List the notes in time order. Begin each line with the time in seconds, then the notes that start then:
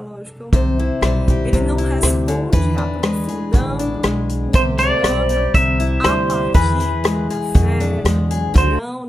0.53 C2 C3 C5, kick, closed hi-hat
0.79 E4
1.02 B1 G3 C5, cross-stick, closed hi-hat
1.28 G4, kick, closed hi-hat
1.53 C2 C3, kick, closed hi-hat
1.78 E4, closed hi-hat
2.03 D2 C3, cross-stick, closed hi-hat
2.28 D3, closed hi-hat
2.52 E2 E3 B4, kick, closed hi-hat
2.78 D4
3.03 G#3 B4, cross-stick, closed hi-hat
3.29 G#4, closed hi-hat
3.53 A1 B2, kick, closed hi-hat
3.79 D4, closed hi-hat
4.03 B1 G#3, cross-stick, closed hi-hat
4.29 closed hi-hat
4.53 C2 C3 G4 C5, kick, closed hi-hat
4.78 C5 D5, closed hi-hat
5.04 B1 G3, cross-stick, closed hi-hat
5.29 G4, closed hi-hat
5.54 C2 C3 E5, kick, closed hi-hat
5.80 E4, closed hi-hat
6.04 D2 G3 C5, cross-stick, closed hi-hat
6.30 G4, closed hi-hat
6.54 E2 E3 G#4 B4, kick, closed hi-hat
6.80 G#4, closed hi-hat
7.04 G#3, cross-stick, closed hi-hat
7.30 G#4, closed hi-hat
7.55 F2 B2, kick, closed hi-hat
7.80 D4, closed hi-hat
8.05 E2 G#3, cross-stick, closed hi-hat
8.31 G#4, closed hi-hat
8.54 D2 D3 F#4 C5, kick, closed hi-hat